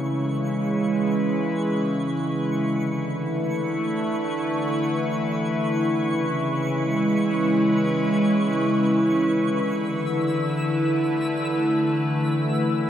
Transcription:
Already playing: C#3 E3 G#3 E4 B4 C#6
2.59 D3
3.05 A3
5.96 C#3
6.26 G#3
9.24 D3 E6
9.93 A3
12.62 C#3

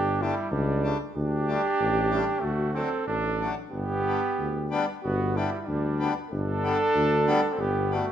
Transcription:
Already playing: G1 D4 G4
0.22 G3 A3 D4 E4
0.51 C#2 G3 D4
0.83 G3 A3 D4
1.15 D2 D4 G4
1.48 G3 A3 D4
1.80 A1
2.10 G3 A3 D4
2.40 D2 A3 F#4
2.74 F#3 A3 C4 D4 A4
3.06 A1 D4 A4
3.40 F#3 A3 D4
3.71 G1 B3 G4
4.06 G3 B3 D4
4.38 D2
4.71 G3 B3 D4
5.03 G1 B3 F#4
5.36 G3 B3 D4 E4
5.59 G3 E4
5.66 D2 G3 D4
5.99 G3 B3 D4
6.30 G1 D4 A4
6.63 G3 B3 D4
6.95 D2
7.26 G3 B3 D4
7.51 C4 A4
7.57 G1 B3 G4
7.91 G3 A3 B3 D4
7.95 F#4

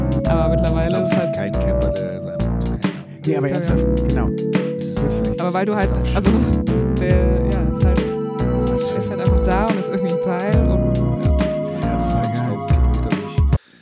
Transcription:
Already playing: C2 D#3 G#3 B3 C#4 D4 D#4 C#5
0.12 closed hi-hat
0.20 D3 G3
0.25 B1 A#3 E5, closed hi-hat
0.30 C#3 E4
0.67 closed hi-hat
0.95 closed hi-hat
1.10 E5, snare, closed hi-hat
1.53 B1 D5, closed hi-hat
1.82 closed hi-hat
1.96 closed hi-hat
2.39 A#1, closed hi-hat
2.66 closed hi-hat
2.83 snare, closed hi-hat
3.24 G4, closed hi-hat
3.55 closed hi-hat
3.63 D3 F#3
3.68 B1 A3 B4, closed hi-hat
3.72 C#4 E4
3.97 closed hi-hat
4.09 A4, closed hi-hat
4.38 closed hi-hat
4.53 B4, snare, closed hi-hat
4.81 closed hi-hat
4.97 A1, closed hi-hat
5.25 closed hi-hat
5.38 closed hi-hat
5.83 B1, closed hi-hat
6.08 closed hi-hat
6.22 D2 C3 F#3 A3, snare, closed hi-hat
6.27 B3 E4
6.53 closed hi-hat
6.67 C2 A4, snare, closed hi-hat
6.97 closed hi-hat
7.05 D3 G3
7.10 B1 A3 A4 B4 G5 B5 E6, kick, closed hi-hat
7.14 B3 E4
7.52 closed hi-hat
7.80 kick, closed hi-hat
7.96 A4, snare, closed hi-hat
8.39 B1 B4, closed hi-hat
8.67 B4, closed hi-hat
8.81 closed hi-hat
9.25 A1, kick, closed hi-hat
9.51 closed hi-hat
9.68 snare, closed hi-hat
10.09 B4, closed hi-hat
10.40 closed hi-hat
10.48 D#3 G#3 F5 B5 C#6, closed hi-hat
10.53 B1 B3 G#4 D#5, kick
10.58 C#4 F4
10.95 closed hi-hat
11.23 kick, closed hi-hat
11.39 D#5, snare, closed hi-hat
11.82 A#1 F5, closed hi-hat
12.10 closed hi-hat
12.24 closed hi-hat
12.68 B1, kick, closed hi-hat
12.94 closed hi-hat
13.10 snare, closed hi-hat
13.38 kick
13.53 C2, kick, closed hi-hat

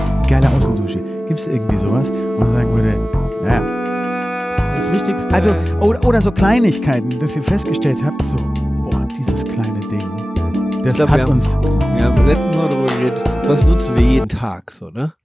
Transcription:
Already playing: G1 G3 A#3 D4 E4 A4 E5 A5 D6
0.06 closed hi-hat
0.24 C2, closed hi-hat
0.42 C2, snare, closed hi-hat
0.58 F1 G3 A3 C4 E4 F4 A4 G5 E6
0.79 closed hi-hat
0.96 closed hi-hat
1.15 closed hi-hat
1.33 closed hi-hat
1.51 closed hi-hat
1.69 A1, closed hi-hat
1.85 G3 C4 E4 F4 A4, closed hi-hat
2.05 closed hi-hat
2.41 A1, closed hi-hat
2.59 closed hi-hat
2.77 closed hi-hat
3.13 F1, closed hi-hat
3.32 closed hi-hat
3.48 E1 F#3 B3 D4 E4 G#4 B4 E5 G#5 D6, closed hi-hat
3.68 closed hi-hat
3.86 closed hi-hat
4.04 closed hi-hat
4.22 closed hi-hat
4.40 closed hi-hat
4.58 G#1, closed hi-hat
4.75 F#3 B3 D4 E4 G#4, closed hi-hat
4.94 closed hi-hat
5.30 E2, closed hi-hat
5.48 closed hi-hat
5.66 closed hi-hat
5.85 closed hi-hat
6.02 G#1, closed hi-hat
6.21 closed hi-hat
6.37 A1 G3 A#3 C#4 E4 A4 G5 A5 C#6, closed hi-hat
6.57 closed hi-hat
6.75 closed hi-hat
6.93 closed hi-hat
7.11 closed hi-hat
7.29 closed hi-hat
7.47 C#2, closed hi-hat
7.64 G3 A#3 C#4 E4 A4, closed hi-hat
7.83 closed hi-hat
8.19 C#2, closed hi-hat
8.38 closed hi-hat
8.56 closed hi-hat
8.91 C2 E5 D6, closed hi-hat
9.10 closed hi-hat
9.26 C2 G3 A#3 D4 E4 A4, closed hi-hat
9.46 closed hi-hat
9.64 closed hi-hat
9.82 closed hi-hat
10.00 closed hi-hat
10.18 closed hi-hat
10.36 E2, closed hi-hat
10.53 G3 A#3 D4 E4 A4, closed hi-hat
10.72 closed hi-hat
11.08 G1, closed hi-hat
11.27 closed hi-hat
11.45 G1, closed hi-hat
11.62 G3 A#3 D4 E4 A#4, closed hi-hat
11.81 C2 E4, closed hi-hat
11.99 C2, closed hi-hat
12.16 F1 G3 C4 D4 E4 F4 A4 G5 E6, kick, closed hi-hat
12.35 C4, closed hi-hat
12.53 closed hi-hat
12.71 closed hi-hat
12.89 A3, clap, closed hi-hat
13.08 A#3, closed hi-hat
13.25 A1, closed hi-hat
13.42 G3 C4 E4 F4 A4, closed hi-hat
13.61 A3, kick, closed hi-hat
13.80 closed hi-hat
13.97 A1, kick, closed hi-hat
14.16 closed hi-hat

